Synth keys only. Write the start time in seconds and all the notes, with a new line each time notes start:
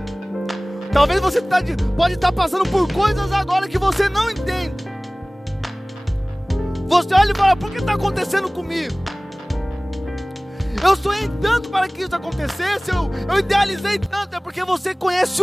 Already playing: G3 D4 F4 A4 A#4
0.30 G3 D4 F4 A4
0.35 C5
0.91 G3 D4 F4 A4
0.95 C5
1.76 G3 D4 F4 A4
1.81 A#4
2.62 G3 D4 F4 A4
2.67 C5
3.05 C3 C4 D4 D#4
3.10 A#4
3.15 E4
4.34 C3 C4 D4 E4
4.39 C5
4.58 C3 C4 D4 E4
4.63 A#4
6.48 F3 C4 D#4 G4
6.52 G#4
6.59 A4
7.77 F3 C4 D#4 G4
7.81 C5
8.02 F3 C4 D#4 G4
8.06 C5
9.48 C3 C4 D4 D#4
9.53 A#4
11.19 C3 C4 D4 D#4
11.24 A#4
11.44 C3 C4 D4 D#4
11.49 A4
11.55 A#4
12.91 G3 D4 F4 A4
12.95 A#4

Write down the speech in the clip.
Talvez você tá de, pode estar passando por coisas agora que você não entende. Você olha e fala: por que está acontecendo comigo? Eu sonhei tanto para que isso acontecesse, eu, eu idealizei tanto, é porque você conhece